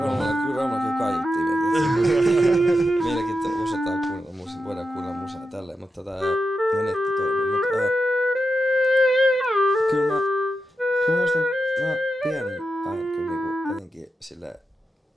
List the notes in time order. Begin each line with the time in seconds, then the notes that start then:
Already playing: C4
0.20 D4
0.48 D4
0.57 C4
1.24 E4
1.97 F4
3.01 E4
3.10 D4
3.16 E4
3.73 D4
4.45 C4
6.22 G4
6.58 A4
6.94 G4
7.63 B4
7.71 A4
7.79 B4
8.35 C5
9.41 G4
9.75 A4
10.10 G4
10.80 B4
11.52 C5
12.22 D5
12.30 C5
12.41 B4
12.48 C5
12.59 E4
12.93 F4
13.28 E4
13.65 D4
13.72 E4